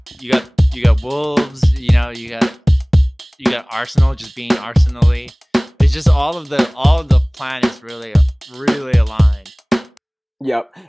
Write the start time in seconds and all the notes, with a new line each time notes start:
0.06 closed hi-hat, tambourine
0.19 closed hi-hat, tambourine
0.32 snare, closed hi-hat, tambourine
0.45 closed hi-hat
0.58 kick, closed hi-hat, tambourine
0.71 closed hi-hat, tambourine
0.85 kick, closed hi-hat, tambourine
0.98 tambourine
1.10 closed hi-hat, tambourine
1.24 closed hi-hat
1.37 snare, closed hi-hat, tambourine
1.50 closed hi-hat
1.62 kick, closed hi-hat, tambourine
1.76 closed hi-hat, tambourine
1.89 kick, closed hi-hat, tambourine
2.02 closed hi-hat
2.15 closed hi-hat, tambourine
2.28 closed hi-hat
2.41 snare, closed hi-hat, tambourine
2.54 closed hi-hat
2.67 kick, closed hi-hat, tambourine
2.80 closed hi-hat
2.93 kick, closed hi-hat, tambourine
3.19 closed hi-hat, tambourine
3.33 closed hi-hat
3.45 snare, closed hi-hat, tambourine
3.59 closed hi-hat
3.71 closed hi-hat, tambourine
3.85 closed hi-hat, tambourine
3.98 kick, closed hi-hat, tambourine
4.24 closed hi-hat, tambourine
4.37 closed hi-hat, tambourine
4.50 snare, closed hi-hat, tambourine
4.76 kick, open hi-hat, tambourine
4.89 closed hi-hat
5.02 kick, closed hi-hat, tambourine
5.15 tambourine
5.28 closed hi-hat, tambourine
5.41 closed hi-hat
5.54 snare, closed hi-hat, tambourine
5.67 closed hi-hat
5.80 kick, open hi-hat, tambourine
5.93 closed hi-hat, tambourine
6.06 kick, closed hi-hat, tambourine
6.20 closed hi-hat
6.32 closed hi-hat, tambourine
6.45 closed hi-hat, tambourine
6.59 snare, closed hi-hat, tambourine
6.71 closed hi-hat
6.84 kick, closed hi-hat, tambourine
6.98 closed hi-hat, tambourine
7.11 kick, closed hi-hat, tambourine
7.37 closed hi-hat, tambourine
7.50 closed hi-hat
7.63 snare, closed hi-hat, tambourine
7.76 closed hi-hat
7.89 closed hi-hat, tambourine
8.02 closed hi-hat
8.15 kick, closed hi-hat, tambourine
8.29 closed hi-hat
8.41 closed hi-hat, tambourine
8.54 closed hi-hat, tambourine
8.67 snare, closed hi-hat, tambourine
8.80 closed hi-hat
8.93 kick, closed hi-hat, tambourine
9.07 closed hi-hat, tambourine
9.19 kick, closed hi-hat, tambourine
9.33 tambourine
9.46 closed hi-hat, tambourine
9.59 closed hi-hat
9.72 snare, closed hi-hat, tambourine
9.85 closed hi-hat